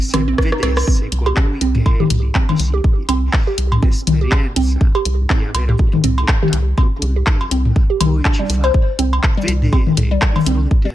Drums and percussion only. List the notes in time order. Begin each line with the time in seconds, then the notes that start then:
0.14 cross-stick, closed hi-hat, high tom, cowbell
0.38 kick, cross-stick
0.52 cross-stick
0.63 cross-stick, closed hi-hat
0.77 cross-stick, cowbell
0.87 kick
1.12 closed hi-hat
1.26 cowbell
1.37 kick, clap
1.61 closed hi-hat
1.75 mid tom
1.86 kick, cowbell
2.00 high tom
2.10 closed hi-hat, mid tom
2.35 kick, clap
2.49 high tom, cowbell
2.60 closed hi-hat
2.84 kick
3.09 closed hi-hat, cowbell
3.33 kick, clap
3.58 closed hi-hat
3.72 mid tom, cowbell
3.83 kick
4.07 closed hi-hat, high tom
4.32 kick, clap, cowbell
4.56 closed hi-hat
4.81 kick
4.95 cowbell
5.05 closed hi-hat
5.30 kick, clap
5.55 closed hi-hat, cowbell
5.69 mid tom
5.79 kick
5.93 high tom
6.04 closed hi-hat, mid tom
6.18 cowbell
6.28 kick, clap
6.43 high tom
6.53 closed hi-hat
6.78 kick, cowbell
7.02 closed hi-hat
7.27 kick, clap
7.41 cowbell
7.51 closed hi-hat
7.65 mid tom
7.76 kick
8.01 closed hi-hat, high tom, cowbell
8.25 kick, clap
8.50 closed hi-hat
8.64 cowbell
8.74 kick
8.99 closed hi-hat
9.13 cowbell
9.23 kick, clap
9.48 closed hi-hat
9.62 mid tom
9.73 kick, cowbell
9.87 high tom
9.97 closed hi-hat, mid tom
10.22 kick, clap
10.36 high tom, cowbell
10.46 closed hi-hat
10.71 kick